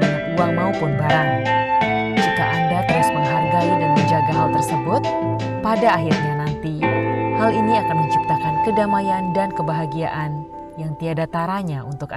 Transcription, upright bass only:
0.01 G1
0.37 A2
0.91 A1
1.27 A1
1.81 A1
2.35 A1
2.70 A1
2.89 G1
3.42 A1
3.96 A1
4.32 A1
4.86 A1
5.22 A1
5.58 F#2
5.93 A1
6.47 D2
6.82 A1

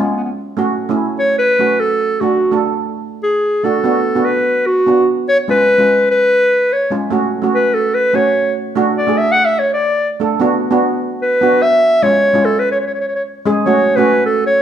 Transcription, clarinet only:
0.01 B3
0.10 B3
0.16 B3
0.24 B3
1.19 C#5
1.38 B4
1.80 A4
2.21 F#4
3.23 G#4
3.64 A4
4.25 B4
4.66 F#4
5.28 C#5
5.50 B4
6.11 B4
6.73 C#5
7.55 B4
7.74 A4
7.94 B4
8.16 C#5
8.98 D5
9.18 E5
9.32 F#5
9.45 E5
9.59 C#5
9.73 D5
11.22 B4
11.62 E5
12.03 C#5
12.45 A4
12.59 B4
12.72 C#5
12.80 C#5
12.87 C#5
12.94 C#5
13.01 C#5
13.08 C#5
13.16 C#5
13.65 C#5
13.96 B4
14.26 A4
14.46 C#5

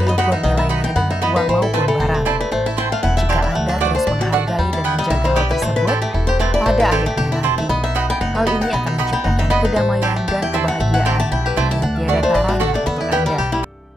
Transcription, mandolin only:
0.18 B3 F#4 D#5 B5
0.69 B3 F#4 D#5 B5
1.21 B3 F#4 D#5 B5
1.74 C4 E4 C5 A5
2.25 C4 E4 C5 A5
2.77 C4 E4 C5 A5
3.29 C4 E4 C5 A5
3.80 A3 F#4 D5 F#5
4.32 A3 F#4 D5 F#5
4.84 B3 E4 B4 G5
5.36 B3 E4 B4 G5
5.87 C4 E4 C5 A5
6.40 C4 E4 C5 A5
6.91 C4 E4 C5 A5
7.43 C4 E4 C5 A5
7.95 B3 F#4 D#5 B5
8.46 B3 F#4 D#5 B5
8.98 B3 F#4 D#5 B5
9.50 B3 F#4 D#5 B5
10.02 C4 E4 C5 A5
10.53 C4 E4 C5 A5
11.05 C4 E4 C5 A5
11.56 C4 E4 C5 A5
12.08 A3 F#4 D5 F#5
12.60 A3 F#4 D5 F#5
13.11 B3 E4 B4 G5

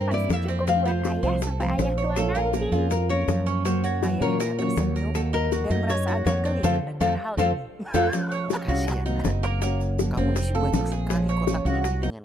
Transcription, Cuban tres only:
Already playing: C4
0.11 E4
0.48 C4
0.67 C4
0.86 F4
1.23 C5
1.42 A4
1.60 C5
1.98 C#5
2.35 F4
2.54 A#4
2.72 F4
3.09 A#4
3.46 C#4
3.65 C#4
3.84 F#4
4.22 C#5
4.40 A#4
4.59 C#5
4.96 A#4
5.33 D#4
5.52 F#4
5.71 D#4
6.08 F#4
6.45 C4
6.63 C4 F4 A4
7.00 C4 F4 A4
7.38 C4 F4 A4
7.94 C4 F4 A4
8.32 C#5
8.69 F#4
9.06 D#4
9.43 A#3
9.62 A#3
10.17 C4
10.55 A4
10.92 G#4
11.29 C#5
11.66 F#4
12.03 D#4

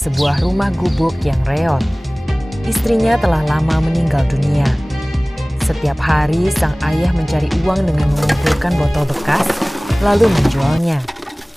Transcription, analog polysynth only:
0.38 G#3 C4 F4 C5
1.09 G#3 C4 F4 D#5
1.57 G#3 C4 F4 D#5
1.69 G#3 C4 F4 C5
2.28 G3 C4 D#4 A#4
3.00 G3 C4 D#4 C5
4.19 G3 C4 D#4 A#4
4.90 G3 C4 D#4 C5
6.09 G#3 C#4 D#4 C#5
6.81 G#3 C#4 D#4 D#5
8.00 G#3 C#4 D#4 C#5
8.71 G#3 C#4 D#4 D#5
9.19 G#3 C#4 D#4 D#5
9.31 G#3 C#4 D#4 C#5
9.90 A#3 C#4 F4 C#5
10.62 A#3 C#4 F4 D#5

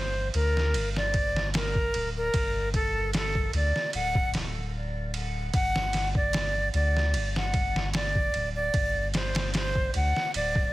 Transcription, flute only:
Already playing: C5
0.35 A#4
0.97 D5
1.55 A#4
2.17 A#4
2.75 A4
3.16 A4
3.56 D5
3.95 F#5
5.54 F#5
6.16 D5
6.75 D5
7.37 F#5
7.95 D5
8.56 D5
9.15 C5
9.56 C5
9.96 F#5
10.36 D5

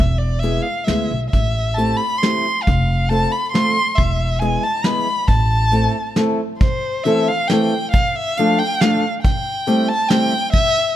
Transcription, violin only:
Already playing: E5
0.18 D5
0.40 E5
0.62 F5
0.84 E5
1.30 E5
1.75 A5
1.97 B5
2.18 C6
2.63 F5
3.09 A5
3.32 B5
3.52 C6
3.95 E5
4.39 G#5
4.63 A5
4.85 B5
5.28 A5
6.59 C5
7.04 E5
7.28 F5
7.48 G5
7.91 F5
8.10 F5
8.16 E5
8.38 F5
8.59 G5
8.81 F5
9.22 G5
9.89 A5
10.09 G5
10.53 E5

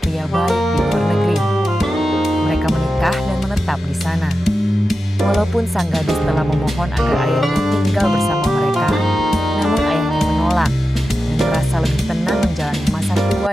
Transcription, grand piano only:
0.78 G#3 C4 F4 A#4 D5
1.80 F#3 B3 E4 A4 C#5
2.11 F3 A#3 D#4 G#4 C5
5.19 G3 C4 F4 A#4 D5
6.08 D3 G#3 G4 C5 D#5
7.12 D3 G4 G#4 C5 D5
8.90 F3 A#3 D#4 G#4 C5
11.40 G3 C4 F4 A#4 D5
12.27 G3 C4 F4 A#4 D5
13.15 G3 C4 F4 A#4 D5

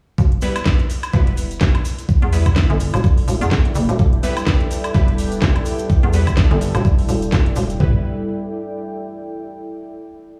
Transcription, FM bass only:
0.18 E1
1.14 E1
1.61 E1
2.22 E2
2.70 G1
2.94 E1
3.28 E1
3.41 E2
3.75 F#1
3.89 E1
3.99 E1
4.94 E1
5.42 E1
6.03 E2
6.51 G1
6.75 E1
7.09 E1
7.33 E1
7.56 E1
7.80 E1

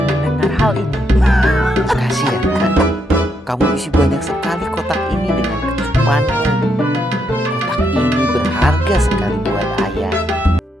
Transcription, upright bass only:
Already playing: E2
0.58 A2
0.92 C2
1.10 B1
1.93 B2
2.43 E2
2.77 E2
3.10 E2
3.60 E2
3.93 E2
4.61 E2
5.11 A#1
5.94 A#2
6.28 G#2
6.45 B2
7.28 B2
7.78 E2
8.62 E2
8.95 B1
9.11 A1
9.94 E2
10.45 E2

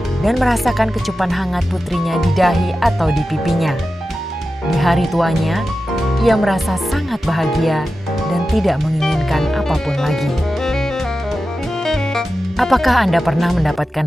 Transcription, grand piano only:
Already playing: C6
0.04 F3 A#3 D#4 G#4
0.55 F3 A#3 D#4 G#4
0.69 C6
1.01 C#6
1.94 C#6
2.12 G3 C4 F4 A#4 C6
2.26 A#5
2.42 D#3 G#3 C#4 G4 G5
2.56 G#5
2.76 C5
2.88 F5
3.07 G#5
3.19 G5
3.36 D#3 G#3 C#4 G4
3.70 D5
3.83 D#5
4.01 G5
4.14 A#5
4.32 G#5
4.46 G5
4.62 G3 C4 F4 A#4 G#5
4.76 A#5
4.94 G5
5.07 G#5
5.24 D#3 G3 G#3 C#4
5.56 C6
5.69 C#6
5.87 G3 C4 F4 A#4 C6
6.02 C#6
6.21 C6
6.29 D#3 G#3 C#4 G4
6.80 F3 A#3 D#4 G#4
7.26 C#6
7.42 F3 A#3 D#4 G#4 G#5
7.57 G#5
8.06 D#3 G#3 C#4 G4
8.21 C#6
8.39 G#5
8.52 G#5
9.32 F3 A#3 D#4 G#4
10.05 F#3 B3 E4 A4
10.26 F3 A#3 D#4 G#4
11.31 F3 A#3 D#4 G#4
13.08 F3 A#3 D#4 G#4
13.69 F3 A#3 D#4 G#4

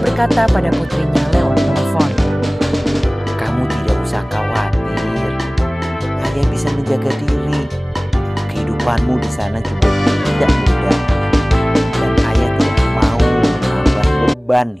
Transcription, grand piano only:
Already playing: D3
0.07 D4 F#4 A4 C5
0.48 D4 F#4 A4 B4
0.91 D4 F#4 A4 C5
1.33 G2 C4 E4 G4 C5
1.76 C4 E4 G4 C5
2.18 G2 B3 D4 G4 B4
2.61 B3 D4 G4 D5
3.03 G2 D4 F4 G4 B4
3.46 D4 F4 G4 D5
3.88 D4 F4 G4 A4
4.30 D4 F4 G4 B4
4.73 A2 C4 E4 G4 A4
5.15 C4 E4 G4 C5
5.58 C4 E4 G4 C5
6.01 C4 E4 G4 B4
6.44 A2 C4 D4 F#4 A4
6.86 C4 D4 F#4 A4
7.28 C4 D4 F#4 A4
7.71 A4 C5
7.96 B4 D5
8.13 G2 B3 D4 F4 G4
8.56 B3 D4 F4 A4
8.97 B3 D4 F4 A4
9.39 E5
9.64 B4 D5
9.82 G2 G3 B3 D4 F4 G4
10.23 G3 B3 D4 F4 A4
10.66 G3 B3 D4 F4 A4
11.09 G3 B3 D4 F4 A4
11.51 A2 A3 C4 E4 G4 A4
11.92 A3 C4 E4 G4 A4
12.34 A3 C4 E4 G4 C5
12.77 A3 C4 E4 G4 C5
13.18 A2 A3 C4 D4 F#4 A4
13.60 A3 C4 D4 F#4 C5
14.03 A3 C4 D4 F#4 A4

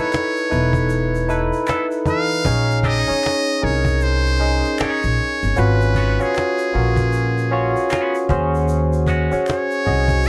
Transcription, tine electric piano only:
Already playing: D#4 E4 A4 B4
0.50 D#4 E4 A4 B4
1.28 D#4 E4 A4 B4
2.06 E3 D#4 A4 B4
2.45 C#4 D#4 G#4 C#5
3.07 C#4 D#4 G#4 C#5
3.62 C#4 D#4 G#4 A#4
4.40 C#4 D#4 G#4 D#5
5.56 C#4 F4 F#4 B4
6.19 C#4 F4 F#4 C#5
6.74 C#4 F4 F#4 A#4
7.51 C#4 F4 F#4 C#5
8.29 C#4 F#4 G#4 C5
9.31 C#4 F#4 G#4 C#5
9.85 C#4 F#4 G#4 D#5

